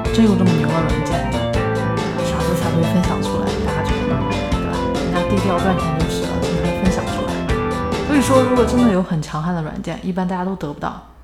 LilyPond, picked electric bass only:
\new Staff \with { instrumentName = "Picked electric bass" } { \clef bass \time 7/8 \key f \lydian \tempo 4 = 141 bes,,8 r16 a,,16 r16 f,16 r16 bes,,8 r16 bes,,8 e,16 r16 | a,,8. a,,16 r16 a,,8 d,8 r16 g,,8 a,16 r16 | g,,8 r16 f,,16 r16 d,16 r16 g,,8 r16 g,,8 g,,16 r16 | f,,8. f,,16 r16 f,,8 a,,8 r16 e,,8 f,16 r16 |
f,,8 r16 e,,16 r16 c,16 r16 f,,8 r16 f,,8 f,16 r16 | e,,8. e,,16 r16 e,,8 a,,8 r16 d,8 e,16 r16 | }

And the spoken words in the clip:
真有这么牛的软件呢？啊，傻子才会分享出来，大家觉得呢？对吧？人家低调赚钱就是了，谁还分享出来？所以说，如果真的有很强悍的软件，一般大家都得不到